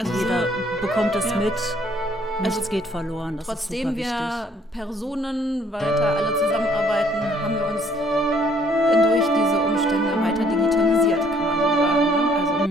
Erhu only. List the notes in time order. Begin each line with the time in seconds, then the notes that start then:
0.09 B4
0.78 E5
1.13 D5
1.47 B4
1.79 B4
1.84 A4
2.20 A4
5.81 D5
6.51 E5
7.24 D5
7.95 D5
8.32 E5
8.65 E5
9.20 D5
9.75 B4
10.13 A4
10.46 E5
11.17 D5
12.59 E5